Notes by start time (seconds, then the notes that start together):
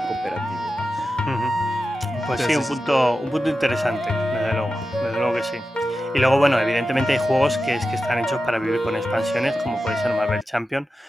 Already playing: A#2 F3 A#3 F#5
0.04 tabla te
0.15 tabla ke
0.25 G#5, tabla te
0.36 A#5, tabla na, tabla ge
0.41 A#3
0.68 G#5
0.77 A#5, tabla na, tabla ge
0.97 A#2 B5, tabla te
1.19 A#5, tabla na, tabla ge
1.54 F3
1.60 tabla tin, tabla ge
1.84 G#5
1.95 F#5
2.02 F5, tabla tin, tabla ge
2.11 A#3 D#5
2.23 F#5, tabla na
2.33 F5, tabla ke
2.44 D#5, tabla na
2.56 C#5
2.65 A#3, tabla na
2.86 A#4, tabla na
3.09 B4
3.25 A#2, tabla te
3.29 C#5
3.37 tabla te
3.48 tabla ke
3.58 tabla te
3.69 D#5, tabla na, tabla ge
3.82 F3
3.90 F5, tabla te
3.96 D#5
4.02 F5
4.10 F3 D#5, tabla na, tabla ge
4.52 tabla tin, tabla ge
4.67 A#3
4.71 tabla na
4.82 tabla ke
4.92 C#5, tabla tin, tabla ge
5.13 C#5, tabla na
5.25 A#3
5.35 tabla na
5.74 A#4, tabla na
5.81 A#2
5.96 B4
6.17 C#5, tabla na, tabla ge
6.36 F3
6.58 D#5, tabla na
6.79 F5
6.94 A#3
7.00 D#5, tabla na, tabla ge
7.41 tabla tin, tabla ge
7.49 A#3
7.62 F5
7.73 G#5
7.82 F#5, tabla tin, tabla ge
8.03 A#2 D#5, tabla na
8.14 F5
8.24 C#5, tabla na
8.36 D#5
8.61 F3, tabla te
8.66 A#4
8.75 tabla te
8.85 B4, tabla ke
8.96 tabla te
9.05 C#5, tabla na, tabla ge
9.16 A#3
9.45 D#5, tabla te
9.56 tabla te
9.65 F5, tabla ke
9.71 A#3
9.77 tabla te
9.86 D#5, tabla na, tabla ge
10.29 A#2, tabla tin, tabla ge